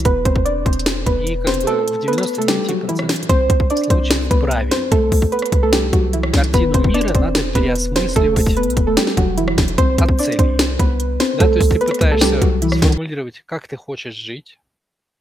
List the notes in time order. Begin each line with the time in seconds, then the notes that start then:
0.00 closed hi-hat
0.05 E1 B3 B4, kick, closed hi-hat
0.25 E1 C4 C5, kick, closed hi-hat
0.36 E1, kick
0.45 D4 D5, closed hi-hat
0.66 E1 C4 C5, kick, closed hi-hat
0.73 closed hi-hat
0.79 closed hi-hat
0.86 snare, closed hi-hat
1.06 E1 B3 B4, kick, closed hi-hat
1.27 closed hi-hat
1.47 C4 C5, snare, closed hi-hat
1.54 closed hi-hat
1.61 closed hi-hat
1.67 A3 A4, closed hi-hat
1.88 closed hi-hat
2.08 B3 B4, closed hi-hat
2.13 closed hi-hat
2.18 cross-stick, closed hi-hat
2.23 closed hi-hat
2.28 closed hi-hat
2.35 A4, closed hi-hat
2.39 A3, closed hi-hat
2.48 G3 G4, snare, closed hi-hat
2.69 F#3 F#4, closed hi-hat
2.89 E3 E4, closed hi-hat
2.99 cross-stick
3.09 snare, closed hi-hat, open hi-hat
3.16 closed hi-hat
3.23 closed hi-hat
3.29 C2 C4 C5, kick, closed hi-hat
3.50 C2 C4 C5, kick, closed hi-hat
3.60 kick
3.70 D4 D5, closed hi-hat
3.77 closed hi-hat
3.84 closed hi-hat
3.90 C2 C4 C5, kick, closed hi-hat
4.11 snare, closed hi-hat
4.31 C2 B3 B4, kick, closed hi-hat
4.51 closed hi-hat
4.71 C4 C5, snare, closed hi-hat
4.92 C2 A3 A4, kick, closed hi-hat
5.12 C2, kick, open hi-hat
5.22 kick
5.32 B3 B4, closed hi-hat
5.39 cross-stick, closed hi-hat
5.46 closed hi-hat
5.52 C2, kick, closed hi-hat
5.63 A3 A4
5.73 G3 G4, snare, closed hi-hat
5.93 C2 F#3 F#4, kick, closed hi-hat
6.13 E3 E4, closed hi-hat
6.23 cross-stick
6.34 C2, kick, snare, closed hi-hat
6.44 closed hi-hat
6.54 E1 B3 B4, kick, closed hi-hat
6.74 E1 C4 C5, kick, closed hi-hat
6.84 kick
6.94 D4 D5, closed hi-hat
7.01 G1, closed hi-hat
7.08 closed hi-hat
7.15 E1 C4 C5, kick, closed hi-hat
7.35 snare, closed hi-hat
7.55 E1 B3 B4, kick, closed hi-hat
7.75 closed hi-hat
7.96 C4 C5, snare, closed hi-hat
8.16 E1 A3 A4, kick, closed hi-hat
8.36 E1, kick, open hi-hat
8.46 kick
8.57 B3 B4, closed hi-hat
8.63 B1, closed hi-hat
8.70 closed hi-hat
8.77 E1, kick, closed hi-hat
8.87 A3 A4
8.97 G3 G4, snare, closed hi-hat
9.07 snare
9.17 E1 F#3 F#4, kick, closed hi-hat
9.38 E3 E4, closed hi-hat
9.48 cross-stick
9.58 E1, kick, snare, closed hi-hat
9.68 closed hi-hat
9.78 C2 C4 C5, kick, closed hi-hat
9.98 C2 C4 C5, kick, closed hi-hat
10.09 kick
10.19 D4 D5, closed hi-hat
10.25 closed hi-hat
10.32 closed hi-hat
10.39 C2 C4 C5, kick, closed hi-hat
10.59 snare, closed hi-hat
10.79 C2 B3 B4, kick, closed hi-hat
11.00 closed hi-hat
11.20 C4 C5, snare, closed hi-hat
11.40 C2 A3 A4, kick, closed hi-hat
11.61 C2, kick, open hi-hat
11.71 kick
11.81 B3 B4, closed hi-hat
11.88 cross-stick, closed hi-hat
11.94 closed hi-hat
12.01 C2, kick, closed hi-hat
12.11 A3 A4
12.21 G3 G4, snare, closed hi-hat
12.41 C2 F#3 F#4, kick, closed hi-hat
12.62 E3 E4, closed hi-hat
12.72 cross-stick
12.82 C2, kick, snare, closed hi-hat
12.92 closed hi-hat